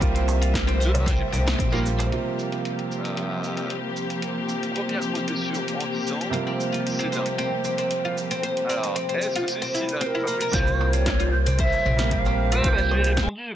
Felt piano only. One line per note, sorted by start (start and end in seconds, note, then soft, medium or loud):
0.00 1.42 G3 medium
0.00 1.43 A#3 medium
0.00 1.44 F4 loud
1.72 2.08 G3 medium
1.72 2.09 A#3 medium
1.72 2.09 F4 medium
2.09 6.29 C3 medium
2.09 6.29 G3 medium
2.09 6.30 A#3 medium
2.09 6.31 F4 medium
6.30 10.50 C3 medium
6.30 10.50 G3 medium
6.30 10.51 A#3 medium
6.34 10.52 F3 medium
10.52 11.95 G3 medium
10.52 11.96 A#3 medium
10.52 11.97 F4 medium
11.97 12.60 G3 medium
11.97 12.61 A#3 medium
11.97 12.62 A#4 medium
12.62 13.29 G3 medium
12.62 13.29 A#3 medium
12.66 13.29 F4 loud